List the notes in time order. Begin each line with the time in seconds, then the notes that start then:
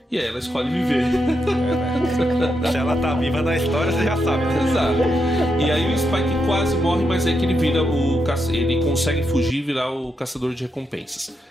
0.39 E2 B2 B3 B4
1.51 B3
2.38 E4
2.60 B3
2.84 G#4
4.25 C4
4.76 B3
5.85 C4
6.90 B3
7.67 C4
7.74 B3
7.85 A3
7.93 B3
9.10 G2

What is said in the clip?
E aí ela escolhe viver. É, né? Se ela tá viva na história, você já sabe, né? Exato. E aí o Spike quase morre, mas aí que ele vira o. Ele consegue fugir e virar o caçador de recompensas.